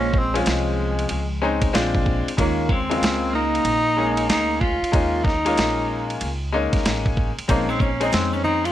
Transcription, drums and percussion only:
0.13 kick
0.35 ride
0.46 snare, hi-hat pedal, ride
0.99 ride
1.09 ride
1.62 kick, ride
1.75 snare, hi-hat pedal, ride
1.95 kick
2.06 kick
2.28 ride
2.38 kick, ride
2.69 kick
2.91 ride
3.03 snare, hi-hat pedal, ride
3.55 ride
3.65 ride
4.17 ride
4.30 snare, hi-hat pedal, ride
4.61 kick
4.84 ride
4.93 kick, ride
5.25 kick, snare
5.46 ride
5.58 snare, hi-hat pedal, ride
6.10 ride
6.21 ride
6.73 kick, snare, ride
6.85 snare, hi-hat pedal, ride
7.06 kick
7.17 kick
7.39 ride
7.49 kick, ride, shaker
7.69 shaker
7.80 kick, shaker
8.01 ride, shaker
8.12 snare, hi-hat pedal, ride, low conga, shaker
8.33 high conga, shaker
8.44 high conga, low conga, shaker
8.65 ride, shaker

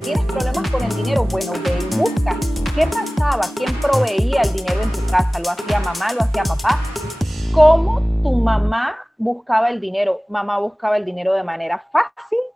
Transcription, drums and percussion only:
0.04 closed hi-hat, shaker
0.15 kick, shaker
0.29 cross-stick, shaker
0.40 kick, open hi-hat, shaker
0.54 closed hi-hat, shaker
0.66 kick, clap, shaker
0.80 closed hi-hat, shaker
0.91 cross-stick, open hi-hat, shaker
1.05 closed hi-hat, shaker
1.16 kick, shaker
1.30 closed hi-hat, shaker
1.41 open hi-hat, shaker
1.55 cross-stick, clap, closed hi-hat, shaker
1.66 kick, clap, shaker
1.80 closed hi-hat, shaker
1.92 open hi-hat, shaker
2.06 closed hi-hat, shaker
2.17 kick, shaker
2.31 cross-stick, shaker
2.42 kick, open hi-hat, shaker
2.56 closed hi-hat, shaker
2.67 kick, clap, shaker
2.81 closed hi-hat, shaker
2.92 cross-stick, open hi-hat, shaker
3.06 closed hi-hat, shaker
3.17 kick, shaker
3.32 closed hi-hat, shaker
3.43 open hi-hat, shaker
3.57 cross-stick, closed hi-hat, shaker
3.68 kick, clap, shaker
3.82 closed hi-hat, shaker
3.93 open hi-hat, shaker
4.07 closed hi-hat, shaker
4.18 kick, shaker
4.33 cross-stick, shaker
4.43 kick, open hi-hat, shaker
4.58 closed hi-hat, shaker
4.69 kick, clap, shaker
4.83 closed hi-hat, shaker
4.94 cross-stick, open hi-hat, shaker
5.08 closed hi-hat, shaker
5.19 kick, shaker
5.33 closed hi-hat, shaker
5.44 open hi-hat, shaker
5.59 cross-stick, clap, closed hi-hat, shaker
5.70 kick, clap, shaker
5.84 closed hi-hat, shaker
5.95 open hi-hat, shaker
6.09 closed hi-hat, shaker
6.20 kick, shaker
6.34 cross-stick, closed hi-hat, shaker
6.45 kick, open hi-hat, shaker
6.59 closed hi-hat, shaker
6.70 kick, clap, shaker
6.85 closed hi-hat, shaker
6.96 cross-stick, open hi-hat, shaker
7.10 closed hi-hat, shaker
7.21 kick, floor tom, crash

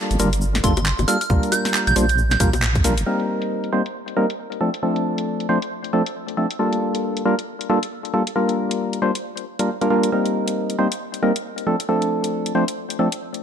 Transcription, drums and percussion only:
0.11 closed hi-hat, shaker
0.19 open hi-hat, shaker
0.33 closed hi-hat, shaker
0.41 shaker
0.55 snare, closed hi-hat, shaker
0.64 kick, open hi-hat, shaker
0.77 closed hi-hat, high bongo, shaker
0.85 clap, shaker
0.99 closed hi-hat, high bongo, shaker
1.08 snare, open hi-hat, shaker
1.21 closed hi-hat, shaker
1.30 kick, shaker
1.43 closed hi-hat, shaker
1.52 open hi-hat, high bongo, shaker
1.65 snare, closed hi-hat, shaker
1.74 clap, shaker
1.87 closed hi-hat, shaker
1.96 open hi-hat, shaker
2.09 closed hi-hat, shaker
2.18 shaker
2.31 snare, closed hi-hat, shaker
2.40 kick, open hi-hat, shaker
2.53 closed hi-hat, high bongo, shaker
2.62 clap, shaker
2.75 kick, closed hi-hat, shaker
2.84 snare, open hi-hat, shaker
2.98 closed hi-hat, shaker
3.20 closed hi-hat
3.42 closed hi-hat
3.64 closed hi-hat
3.86 closed hi-hat
4.08 closed hi-hat
4.30 closed hi-hat
4.52 closed hi-hat
4.74 closed hi-hat
4.96 closed hi-hat
5.18 closed hi-hat
5.40 closed hi-hat
5.62 closed hi-hat
5.84 closed hi-hat
6.06 closed hi-hat
6.28 closed hi-hat
6.51 closed hi-hat
6.73 closed hi-hat
6.95 closed hi-hat
7.17 closed hi-hat
7.39 closed hi-hat
7.61 closed hi-hat
7.83 closed hi-hat
8.05 closed hi-hat
8.27 closed hi-hat
8.49 closed hi-hat
8.71 closed hi-hat
8.93 closed hi-hat
9.15 closed hi-hat
9.37 closed hi-hat
9.59 closed hi-hat
9.81 closed hi-hat
10.03 closed hi-hat
10.26 closed hi-hat
10.48 closed hi-hat
10.70 closed hi-hat
10.92 closed hi-hat
11.14 closed hi-hat
11.36 closed hi-hat
11.58 closed hi-hat
11.80 closed hi-hat
12.02 closed hi-hat
12.24 closed hi-hat
12.46 closed hi-hat
12.68 closed hi-hat
12.90 closed hi-hat
13.12 closed hi-hat
13.34 closed hi-hat

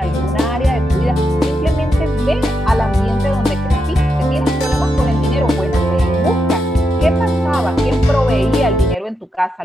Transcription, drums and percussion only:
0.02 tambourine
0.13 tambourine, shaker
0.28 shaker
0.38 snare, tambourine, shaker
0.64 kick, tambourine, shaker
0.90 kick, tambourine, shaker
1.16 snare, tambourine, shaker
1.30 shaker
1.41 snare, tambourine, shaker
1.67 kick, tambourine, shaker
1.92 kick, tambourine, shaker
2.06 tambourine
2.17 tambourine, shaker
2.42 snare, tambourine, shaker
2.68 kick, tambourine, shaker
2.93 kick, tambourine, shaker
3.08 tambourine
3.20 tambourine, shaker
3.33 shaker
3.45 snare, tambourine, shaker
3.70 kick, tambourine, shaker
3.84 tambourine, shaker
3.96 kick, tambourine, shaker
4.10 tambourine
4.21 tambourine, shaker
4.35 shaker
4.46 snare, tambourine, shaker
4.72 kick, tambourine, shaker
4.87 tambourine
4.98 kick, tambourine, shaker
5.11 tambourine
5.23 snare, tambourine, shaker
5.49 snare, tambourine, shaker
5.74 kick, tambourine, shaker
5.99 kick, tambourine, shaker
6.14 tambourine
6.24 tambourine, shaker
6.49 snare, tambourine, shaker
6.75 kick, tambourine, shaker
6.91 tambourine
7.01 kick, tambourine, shaker
7.16 tambourine
7.27 tambourine, shaker
7.53 tambourine
7.78 snare, tambourine
7.91 snare, tambourine
8.02 kick, crash, tambourine
8.28 tambourine, shaker
8.42 shaker
8.53 snare, tambourine, shaker
8.79 kick, tambourine, shaker

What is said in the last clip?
alguna área de tu vida, simplemente ve al ambiente donde creciste. ¿Tienes problemas con el dinero? Bueno, ve y busca. ¿Qué pasaba? ¿Quién proveía el dinero en tu casa?